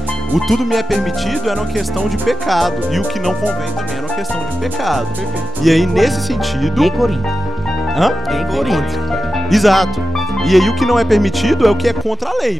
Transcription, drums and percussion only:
0.07 shaker
0.29 shaker
0.40 shaker
0.50 shaker
0.72 shaker
0.93 shaker
1.14 shaker
1.24 shaker
1.35 shaker
1.45 shaker
1.55 shaker
1.66 shaker
1.77 shaker
1.97 shaker
2.08 shaker
2.19 shaker
2.40 shaker
2.60 shaker
2.82 shaker
2.92 shaker
3.03 shaker
3.24 shaker
3.35 shaker
3.45 shaker
3.67 shaker
3.77 shaker
3.88 shaker
4.08 shaker
4.29 shaker
4.40 shaker
4.50 shaker
4.61 shaker
4.71 shaker
4.83 shaker
4.93 shaker
5.05 shaker
5.15 shaker
5.26 shaker
5.36 shaker
5.45 shaker
5.55 shaker
5.88 shaker

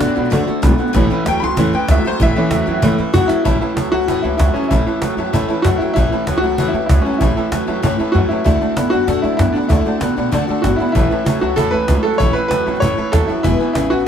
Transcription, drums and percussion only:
0.01 cajon bass, cajon slap
0.16 cajon slap
0.24 cajon slap
0.32 cajon bass, cajon slap
0.47 cajon slap
0.63 cajon bass, cajon slap
0.79 cajon slap
0.87 cajon slap
0.95 cajon bass, cajon slap
1.10 cajon slap
1.26 cajon bass, cajon slap
1.42 cajon slap
1.57 cajon bass, cajon slap
1.73 cajon slap
1.88 cajon bass, cajon slap
2.05 cajon slap
2.13 cajon slap
2.20 cajon bass, cajon slap
2.36 cajon slap
2.51 cajon bass, cajon slap
2.82 cajon bass, cajon slap
2.99 cajon slap
3.14 cajon bass, cajon slap
3.29 cajon slap
3.45 cajon bass, cajon slap
3.61 cajon slap
3.77 cajon bass, cajon slap
3.93 cajon slap
4.01 cajon slap
4.08 cajon bass, cajon slap
4.24 cajon slap
4.39 cajon bass, cajon slap
4.55 cajon slap
4.63 cajon slap
4.70 cajon bass, cajon slap
4.86 cajon slap
5.02 cajon bass, cajon slap
5.18 cajon slap
5.33 cajon bass, cajon slap
5.49 cajon slap
5.64 cajon bass, cajon slap
5.96 cajon bass, cajon slap
6.12 cajon slap
6.27 cajon bass, cajon slap
6.43 cajon slap
6.51 cajon slap
6.58 cajon bass, cajon slap
6.74 cajon slap
6.89 cajon bass, cajon slap
7.13 cajon slap
7.21 cajon bass, cajon slap
7.36 cajon slap
7.52 cajon bass, cajon slap
7.83 cajon bass, cajon slap
7.99 cajon slap
8.46 cajon bass, cajon slap
8.61 cajon slap
8.77 cajon bass, cajon slap
8.92 cajon slap
9.08 cajon bass, cajon slap
9.24 cajon slap
9.39 cajon bass, cajon slap
9.55 cajon slap
9.62 cajon slap
9.69 cajon bass, cajon slap
9.85 cajon slap
10.01 cajon bass, cajon slap
10.17 cajon slap
10.32 cajon bass, cajon slap
10.48 cajon slap
10.64 cajon bass, cajon slap
10.80 cajon slap
10.87 cajon slap
10.95 cajon bass, cajon slap
11.11 cajon slap
11.26 cajon bass, cajon slap
11.57 cajon bass, cajon slap
11.88 cajon bass, cajon slap
12.04 cajon slap
12.13 cajon slap
12.20 cajon bass, cajon slap
12.36 cajon slap
12.51 cajon bass, cajon slap
12.67 cajon slap
12.75 cajon slap
12.82 cajon bass, cajon slap
12.98 cajon slap
13.13 cajon bass, cajon slap
13.29 cajon slap
13.44 cajon bass, cajon slap
13.60 cajon slap
13.75 cajon bass, cajon slap
13.99 cajon slap

